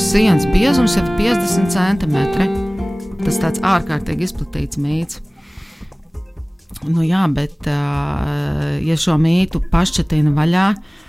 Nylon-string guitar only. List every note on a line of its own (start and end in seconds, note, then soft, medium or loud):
0.00 0.66 G2 medium
0.00 0.25 F3 medium
0.00 0.25 A#3 medium
0.00 0.25 D4 medium
0.28 0.65 F3 medium
0.28 0.65 A#3 medium
0.28 0.66 D4 medium
0.68 1.47 D3 medium
0.68 1.46 F3 medium
0.68 1.46 A#3 medium
0.68 1.46 D4 medium
1.49 2.32 F3 medium
1.49 2.09 A3 soft
1.49 2.09 D#4 medium
1.49 2.09 G4 medium
2.12 2.74 A#3 medium
2.12 2.74 F4 medium
2.12 2.75 A4 medium
2.34 3.18 G3 medium
2.78 3.08 A#3 medium
2.78 3.08 F4 soft
2.78 3.09 A4 medium
3.19 6.73 G3 medium
3.25 6.79 A#3 medium
3.29 6.84 F4 medium
3.34 6.89 A4 medium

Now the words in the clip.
sienas biezums jau ir 50 centimetri. Tas tāds ārkārtīgi izplatīts mīts. Nu, jā, bet ja šo mītu pašķetina vaļā,